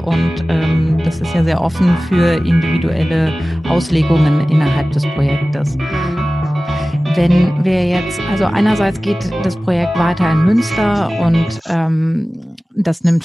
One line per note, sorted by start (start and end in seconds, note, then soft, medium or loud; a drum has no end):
0.11 0.28 E1 loud
0.11 0.34 B3 medium
0.11 0.35 D4 medium
0.11 0.35 G#4 loud
0.36 0.53 E2 loud
0.36 muted clean electric guitar stroke soft
0.49 0.60 B3 medium
0.49 0.60 D4 medium
0.49 0.61 G#4 medium
0.61 0.70 E1 loud
0.61 0.77 B3 medium
0.61 0.73 D4 loud
0.61 0.72 G#4 medium
0.73 0.89 E1 loud
0.73 muted clean electric guitar stroke soft
0.87 1.03 E2 loud
0.87 muted clean electric guitar stroke soft
0.99 1.10 B3 soft
0.99 1.11 D4 medium
0.99 1.11 G#4 medium
1.12 1.28 E1 loud
1.12 muted clean electric guitar stroke soft
1.24 1.36 B3 medium
1.24 1.37 D4 medium
1.24 1.37 G#4 medium
1.38 1.54 E2 loud
1.50 muted clean electric guitar stroke soft
1.62 1.79 E1 medium
1.62 muted clean electric guitar stroke soft
1.75 1.86 B3 medium
1.75 1.86 D4 medium
1.75 1.87 B4 medium
1.87 2.04 D#1 medium
1.87 2.03 B3 loud
1.87 1.99 D4 loud
1.87 1.98 G#4 loud
1.99 muted clean electric guitar stroke soft
2.12 2.29 E1 loud
2.12 2.36 B3 medium
2.12 2.36 D4 medium
2.12 2.36 G#4 medium
2.38 2.54 E2 loud
2.38 muted clean electric guitar stroke soft
2.51 2.61 B3 soft
2.51 2.62 D4 medium
2.51 2.62 G#4 medium
2.63 2.72 E1 loud
2.63 2.79 B3 loud
2.63 2.75 D4 medium
2.63 2.74 G#4 loud
2.75 2.85 E1 medium
2.75 muted clean electric guitar stroke soft
2.88 3.05 E2 loud
2.88 muted clean electric guitar stroke soft
3.01 3.12 B3 medium
3.01 3.13 D4 medium
3.01 3.13 B4 medium
3.13 3.30 E1 loud
3.13 muted clean electric guitar stroke soft
3.26 3.38 B3 medium
3.26 3.39 D4 medium
3.26 3.39 G#4 medium
3.39 3.56 E2 loud
3.39 muted clean electric guitar stroke soft
3.52 muted clean electric guitar stroke medium
3.64 3.81 C#2 medium
3.64 3.80 B3 medium
3.64 3.77 D4 medium
3.64 3.76 G#4 medium
3.77 muted clean electric guitar stroke medium
3.90 4.22 D2 loud
3.90 muted clean electric guitar stroke medium
4.02 4.14 E4 medium
4.02 4.14 F#4 medium
4.02 4.15 C#5 medium
4.15 4.38 E4 medium
4.15 4.38 F#4 medium
4.15 4.39 C#5 medium
4.40 4.56 D3 loud
4.40 muted clean electric guitar stroke soft
4.53 4.64 E4 medium
4.53 4.65 F#4 medium
4.53 4.65 C#5 medium
4.65 4.73 D2 loud
4.65 4.81 E4 medium
4.65 4.78 F#4 loud
4.65 4.77 C#5 medium
4.78 4.86 D2 medium
4.78 muted clean electric guitar stroke soft
4.90 5.07 D3 loud
4.90 muted clean electric guitar stroke soft
5.03 5.15 E4 medium
5.03 5.15 F#4 medium
5.03 5.15 C#5 medium
5.16 5.32 D2 loud
5.16 muted clean electric guitar stroke soft
5.28 5.40 E4 medium
5.28 5.40 F#4 medium
5.28 5.41 C#5 medium
5.41 5.68 D3 loud
5.41 muted clean electric guitar stroke soft
5.54 muted clean electric guitar stroke medium
5.66 5.82 C2 medium
5.66 muted clean electric guitar stroke soft
5.79 5.91 E4 medium
5.79 5.92 F#4 medium
5.79 5.92 D5 medium
5.92 6.08 C#2 loud
5.92 6.08 E4 medium
5.92 6.04 F#4 loud
5.92 6.03 C#5 loud
6.05 muted clean electric guitar stroke medium
6.17 6.42 D2 loud
6.17 6.40 E4 medium
6.17 6.40 F#4 medium
6.17 6.41 C#5 medium
6.42 6.58 D3 loud
6.42 muted clean electric guitar stroke soft
6.55 6.66 E4 medium
6.55 6.67 F#4 medium
6.55 6.67 C#5 medium
6.68 6.76 D2 loud
6.68 6.83 E4 medium
6.68 6.80 F#4 medium
6.68 6.80 C#5 loud
6.80 6.88 D2 medium
6.80 muted clean electric guitar stroke soft
6.93 7.09 D3 loud
6.93 muted clean electric guitar stroke soft
7.05 7.17 E4 medium
7.05 7.17 F#4 medium
7.05 7.18 D5 medium
7.18 7.44 D2 loud
7.18 muted clean electric guitar stroke soft
7.30 7.42 E4 medium
7.30 7.42 F#4 medium
7.30 7.42 C#5 medium
7.43 7.59 D3 medium
7.43 muted clean electric guitar stroke soft
7.56 muted clean electric guitar stroke soft
7.69 7.85 G1 medium
7.69 muted clean electric guitar stroke soft
7.81 muted clean electric guitar stroke soft
7.93 8.10 G#1 medium
7.93 8.06 E4 medium
7.93 8.06 F#4 medium
7.93 8.05 C#5 loud
8.06 8.17 E4 soft
8.06 8.18 F#4 medium
8.06 8.18 C#5 medium
8.18 8.46 A1 loud
8.18 8.42 E4 medium
8.18 8.42 G#4 medium
8.18 8.42 C#5 loud
8.44 8.60 A2 medium
8.44 muted clean electric guitar stroke soft
8.56 8.68 E4 soft
8.56 8.68 G#4 medium
8.56 8.68 C#5 medium
8.69 8.77 A1 loud
8.69 8.85 E4 medium
8.69 8.81 G#4 medium
8.69 8.81 C#5 medium
8.82 8.90 A1 loud
8.82 muted clean electric guitar stroke medium
8.94 9.11 A2 loud
8.94 muted clean electric guitar stroke soft
9.07 9.18 E4 medium
9.07 9.18 G#4 medium
9.07 9.19 C#5 medium
9.20 9.36 A1 loud
9.20 muted clean electric guitar stroke soft
9.32 9.43 E4 medium
9.32 9.43 G#4 medium
9.32 9.44 C#5 medium
9.44 9.62 A2 loud
9.44 muted clean electric guitar stroke medium
9.57 muted clean electric guitar stroke soft
9.69 9.87 G1 medium
9.69 muted clean electric guitar stroke soft
9.82 9.93 E4 medium
9.82 9.94 G#4 medium
9.82 9.95 E5 medium
9.95 10.12 G#1 medium
9.95 10.11 E4 medium
9.95 10.07 G#4 medium
9.95 10.06 C#5 loud
10.07 muted clean electric guitar stroke soft
10.20 10.37 A1 loud
10.20 10.44 E4 medium
10.20 10.44 G#4 medium
10.20 10.44 C#5 medium
10.46 10.63 A2 loud
10.46 muted clean electric guitar stroke soft
10.58 10.69 E4 soft
10.58 10.70 G#4 soft
10.58 10.70 C#5 medium
10.70 10.80 A1 loud
10.70 10.87 E4 medium
10.70 10.84 G#4 loud
10.70 10.83 C#5 loud
10.84 10.92 A1 loud
10.84 muted clean electric guitar stroke soft
10.96 11.13 A2 medium
10.96 muted clean electric guitar stroke soft
11.09 11.20 E4 medium
11.09 11.21 G#4 medium
11.09 11.21 E5 medium
11.22 11.38 A1 loud
11.22 muted clean electric guitar stroke soft
11.34 11.45 E4 medium
11.34 11.45 G#4 medium
11.34 11.46 C#5 medium
11.46 11.59 A2 loud
11.46 muted clean electric guitar stroke medium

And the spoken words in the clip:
Und ähm, das ist ja sehr offen für individuelle Auslegungen innerhalb des Projektes. Mhm. Wenn wir jetzt, also einerseits geht das Projekt weiter in Münster und ähm, das nimmt